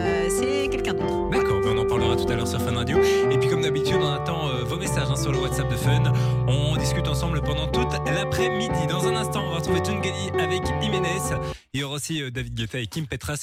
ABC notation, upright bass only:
X:1
M:12/8
L:1/8
Q:3/8=62
K:Dmix
V:1 name="Upright bass" clef=bass
G,,3 D,,3 =F,,3 E,,3 | D,,3 C,,3 B,,,3 C,,3 | D,,3 E,,3 F,,3 E,,3 |]